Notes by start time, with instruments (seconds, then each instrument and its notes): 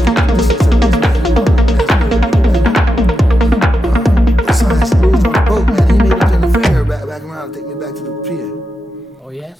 Already playing: ambient pad D#4 G#4 C#5
0.07 synth arpeggio sound A#3, closed hi-hat
0.17 synth arpeggio sound A#3, kick, clap, closed hi-hat
0.28 sub bass A#1, synth arpeggio sound A#3, closed hi-hat, mid tom
0.39 sub bass A#1, synth arpeggio sound A#3, open hi-hat
0.50 synth arpeggio sound A#4, closed hi-hat
0.60 synth arpeggio sound F4, kick, closed hi-hat
0.72 sub bass A#1, synth arpeggio sound A#3, closed hi-hat
0.82 sub bass A#1, synth arpeggio sound A#3, open hi-hat, mid tom
0.93 synth arpeggio sound A#3, closed hi-hat
1.03 synth arpeggio sound A#3, kick, clap, closed hi-hat
1.15 sub bass A#1, synth arpeggio sound A#4, closed hi-hat
1.25 sub bass A#1, synth arpeggio sound F4, open hi-hat
1.36 synth arpeggio sound A#3, closed hi-hat, mid tom
1.46 synth arpeggio sound A#3, kick, closed hi-hat
1.58 sub bass A#1, synth arpeggio sound A#3, closed hi-hat
1.68 sub bass A#1, synth arpeggio sound A#3, open hi-hat
1.79 synth arpeggio sound A#4, closed hi-hat
1.90 synth arpeggio sound F4, kick, clap, closed hi-hat, mid tom
2.01 sub bass A#1, synth arpeggio sound A#3, closed hi-hat
2.11 sub bass A#1, synth arpeggio sound A#3, open hi-hat
2.22 synth arpeggio sound A#3, closed hi-hat
2.33 synth arpeggio sound A#3, kick, closed hi-hat
2.44 sub bass A#1, synth arpeggio sound A#4, closed hi-hat, mid tom
2.54 sub bass A#1, synth arpeggio sound F4, open hi-hat
2.66 synth arpeggio sound A#3, clap, closed hi-hat
2.76 synth arpeggio sound A#3, kick, clap, closed hi-hat
2.87 sub bass A#1, synth arpeggio sound A#3, closed hi-hat
2.97 sub bass A#1, synth arpeggio sound A#3, open hi-hat, mid tom
3.09 synth arpeggio sound A#4, closed hi-hat
3.19 synth arpeggio sound F4, kick, closed hi-hat
3.30 sub bass A#1, synth arpeggio sound A#3, closed hi-hat
3.41 sub bass A#1, synth arpeggio sound A#3, open hi-hat
3.52 synth arpeggio sound A#3, closed hi-hat, mid tom
3.62 synth arpeggio sound A#3, kick, clap, closed hi-hat
3.74 sub bass A#1, synth arpeggio sound A#4, closed hi-hat
3.84 sub bass A#1, synth arpeggio sound F4, open hi-hat
3.95 synth arpeggio sound A#3, closed hi-hat
4.06 synth arpeggio sound A#3, kick, closed hi-hat, mid tom
4.17 sub bass A#1, synth arpeggio sound A#3, closed hi-hat
4.27 sub bass A#1, synth arpeggio sound A#3, open hi-hat
4.38 synth arpeggio sound A#4, closed hi-hat
4.49 synth arpeggio sound F4, kick, clap, closed hi-hat
4.60 sub bass A#1, synth arpeggio sound A#3, closed hi-hat, mid tom
4.70 sub bass A#1, synth arpeggio sound A#3, open hi-hat
4.82 synth arpeggio sound A#3, closed hi-hat
4.92 synth arpeggio sound A#3, kick, closed hi-hat
5.03 sub bass A#1, synth arpeggio sound A#4, closed hi-hat
5.13 sub bass A#1, synth arpeggio sound F4, open hi-hat, mid tom
5.25 synth arpeggio sound A#3, closed hi-hat
5.35 synth arpeggio sound A#3, kick, clap, closed hi-hat
5.46 sub bass A#1, synth arpeggio sound A#3, closed hi-hat
5.57 sub bass A#1, synth arpeggio sound A#3, open hi-hat
5.68 synth arpeggio sound A#4, closed hi-hat, mid tom
5.78 synth arpeggio sound F4, kick, closed hi-hat
5.89 sub bass A#1, synth arpeggio sound A#3, closed hi-hat
6.00 sub bass A#1, synth arpeggio sound A#3, open hi-hat
6.11 synth arpeggio sound A#3, clap, closed hi-hat
6.21 synth arpeggio sound A#3, kick, clap, mid tom
6.33 sub bass A#1, synth arpeggio sound A#4, closed hi-hat
6.43 sub bass A#1, synth arpeggio sound F4, open hi-hat
6.54 synth arpeggio sound A#3, closed hi-hat
6.64 sub bass A#1, synth arpeggio sound A#3, ambient pad D#4, kick, clap, floor tom
6.71 ambient pad G#4
6.78 ambient pad C#5